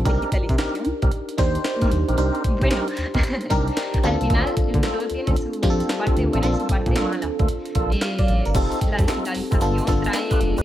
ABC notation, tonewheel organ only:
X:1
M:4/4
L:1/16
Q:"Swing 16ths" 1/4=113
K:Cdor
V:1 name="Tonewheel organ"
[CEGB]2 z2 [CEGB] z2 [CEGB] z4 z [CEGB] z [CEGB] | [CEGB]2 z2 [CEGB] z2 [CEGB] z2 [CEGB] z4 z | [CDFA]2 z2 [CDFA] z2 [CDFA] z4 z [CDFA] z [CDFA] | [B,DFA]2 z2 [B,DFA] z2 [B,DFA] z2 [B,DFA] z4 z |
[CEFA]2 z2 [CEFA] z2 [CEFA] z4 z [DFG=B] z [DFGB] |]